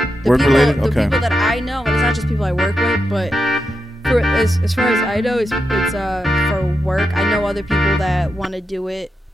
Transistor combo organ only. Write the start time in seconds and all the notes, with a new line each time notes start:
0.39 D4 F4 A#4
1.12 D4 F4 A#4
1.30 D4 F4 A#4
1.86 D4 F4 A4
2.58 D4 F4 A#4
2.76 D4 F4 A#4
3.32 D4 G4 A#4
4.05 D4 G4 A#4
4.23 D4 G4 A#4
4.77 C4 F4 A4
5.51 C4 F4 A4
5.70 C4 F4 A4
6.24 D4 F4 A#4
6.98 D4 F4 G4
7.16 D4 F4 A#4
7.70 D4 F4 A#4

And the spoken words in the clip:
Work people, related? The people that I know, and it's not just people I work with, but for as as far as I know, it's it's uh for work. I know other people that want to do it